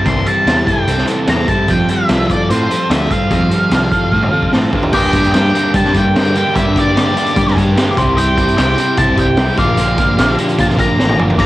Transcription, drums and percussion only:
0.06 kick, closed hi-hat
0.26 closed hi-hat
0.47 snare, closed hi-hat
0.67 kick, closed hi-hat
0.88 closed hi-hat
0.98 snare
1.08 closed hi-hat
1.27 snare, closed hi-hat
1.48 kick, closed hi-hat
1.68 kick, closed hi-hat
1.89 closed hi-hat
2.09 snare, closed hi-hat
2.30 kick, closed hi-hat
2.50 closed hi-hat
2.71 closed hi-hat
2.91 snare, closed hi-hat
3.11 kick, closed hi-hat
3.31 kick, closed hi-hat
3.51 closed hi-hat
3.71 snare, closed hi-hat
3.92 kick, closed hi-hat
4.12 kick
4.23 high tom
4.43 kick
4.53 snare
4.73 kick
4.83 floor tom
4.93 kick, crash
5.13 kick, closed hi-hat
5.24 closed hi-hat
5.34 snare, closed hi-hat
5.55 closed hi-hat
5.74 kick, closed hi-hat
5.85 snare
5.94 kick, closed hi-hat
6.16 snare, closed hi-hat
6.25 closed hi-hat
6.35 closed hi-hat
6.56 kick, closed hi-hat
6.76 kick, closed hi-hat
6.97 snare, closed hi-hat
7.17 closed hi-hat
7.26 closed hi-hat
7.36 kick, closed hi-hat
7.48 snare
7.57 kick, closed hi-hat
7.77 snare, closed hi-hat
7.97 kick, closed hi-hat
8.18 closed hi-hat
8.38 kick, closed hi-hat
8.48 closed hi-hat
8.58 snare, closed hi-hat
8.78 closed hi-hat
8.97 kick, closed hi-hat
9.17 kick, closed hi-hat
9.37 snare, closed hi-hat
9.47 closed hi-hat
9.57 kick, closed hi-hat
9.77 closed hi-hat
9.98 kick, closed hi-hat
10.19 snare, closed hi-hat
10.38 closed hi-hat
10.49 closed hi-hat
10.59 kick, closed hi-hat
10.69 snare
10.79 kick, closed hi-hat
11.00 snare
11.09 high tom
11.19 mid tom
11.30 floor tom
11.39 kick, crash

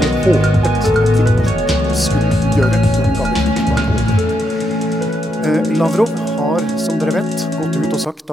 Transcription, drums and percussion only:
0.02 snare, closed hi-hat
0.07 closed hi-hat
0.13 closed hi-hat
0.23 closed hi-hat
0.33 closed hi-hat
0.44 closed hi-hat, high woodblock
0.54 kick, closed hi-hat
0.65 closed hi-hat
0.75 closed hi-hat
0.85 kick, closed hi-hat
0.96 closed hi-hat, high woodblock
1.06 closed hi-hat
1.17 closed hi-hat
1.27 kick, closed hi-hat
1.38 kick, closed hi-hat
1.48 closed hi-hat
1.58 closed hi-hat
1.69 snare, closed hi-hat
1.79 closed hi-hat
1.84 closed hi-hat
1.90 closed hi-hat
1.93 closed hi-hat
1.95 closed hi-hat
1.97 closed hi-hat
2.00 closed hi-hat
2.04 closed hi-hat
2.07 closed hi-hat
2.10 closed hi-hat
2.21 closed hi-hat
2.31 kick, open hi-hat
2.42 closed hi-hat
2.52 kick, closed hi-hat
2.63 closed hi-hat, high woodblock
2.73 closed hi-hat
2.83 kick, open hi-hat
2.94 closed hi-hat
3.04 kick, closed hi-hat
3.15 open hi-hat
3.25 closed hi-hat, high woodblock
3.35 snare, high tom
3.46 closed hi-hat, high tom
3.56 snare, closed hi-hat
3.67 closed hi-hat, mid tom
3.77 snare, closed hi-hat, high woodblock
3.87 kick, mid tom
3.98 closed hi-hat
4.08 closed hi-hat, mid tom
4.19 closed hi-hat
4.29 closed hi-hat
4.40 closed hi-hat
4.50 closed hi-hat
4.60 closed hi-hat
4.71 closed hi-hat
4.81 closed hi-hat
4.92 closed hi-hat
5.02 closed hi-hat
5.12 closed hi-hat
5.23 closed hi-hat
5.33 closed hi-hat
5.44 closed hi-hat
5.54 closed hi-hat
5.65 closed hi-hat
5.75 closed hi-hat
5.85 closed hi-hat
5.88 closed hi-hat
5.91 closed hi-hat
5.93 closed hi-hat
5.96 closed hi-hat
6.06 closed hi-hat
6.17 closed hi-hat
6.27 closed hi-hat
6.38 closed hi-hat
6.59 closed hi-hat
6.69 closed hi-hat
6.79 closed hi-hat
6.90 closed hi-hat
7.00 closed hi-hat
7.11 closed hi-hat
7.21 closed hi-hat
7.24 closed hi-hat
7.26 closed hi-hat
7.29 closed hi-hat
7.31 closed hi-hat
7.42 closed hi-hat
7.52 closed hi-hat
7.63 closed hi-hat
7.73 closed hi-hat
7.83 closed hi-hat
7.94 closed hi-hat

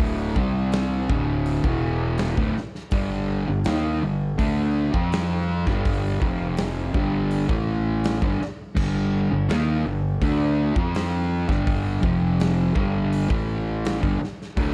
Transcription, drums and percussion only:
0.00 open hi-hat
0.36 kick
0.72 snare, open hi-hat
1.09 kick
1.46 open hi-hat
1.64 kick
2.18 snare, open hi-hat
2.37 kick
2.57 snare
2.75 snare
2.91 kick, open hi-hat
3.64 snare, open hi-hat
4.39 kick, open hi-hat
4.94 kick
5.12 snare, open hi-hat
5.67 kick, snare
5.85 kick, open hi-hat
6.22 kick
6.57 snare, open hi-hat
6.94 kick
7.31 open hi-hat
7.49 kick
8.04 snare, open hi-hat
8.22 kick
8.42 snare
8.77 kick, crash
9.49 snare, open hi-hat
10.22 kick, open hi-hat
10.76 kick
10.95 snare, open hi-hat
11.49 kick, snare
11.67 kick, open hi-hat
12.03 kick
12.40 snare, open hi-hat
12.76 kick
13.13 open hi-hat
13.30 kick
13.85 snare, open hi-hat
14.03 kick
14.24 snare
14.42 snare
14.57 kick, open hi-hat

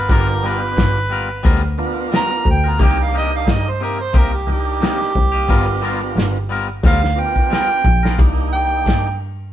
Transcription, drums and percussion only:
0.09 kick, closed hi-hat
0.77 kick, snare, closed hi-hat
1.45 kick, closed hi-hat
2.12 snare, closed hi-hat
2.46 kick
2.79 kick, closed hi-hat
3.46 kick, snare, closed hi-hat
4.13 kick, closed hi-hat
4.82 snare, closed hi-hat
5.02 snare
5.15 kick
5.49 kick, closed hi-hat
6.17 snare, closed hi-hat
6.84 kick, snare
7.04 snare
7.36 kick
7.53 snare
7.85 kick
8.05 snare
8.19 kick, ride bell
8.86 kick, snare, ride bell

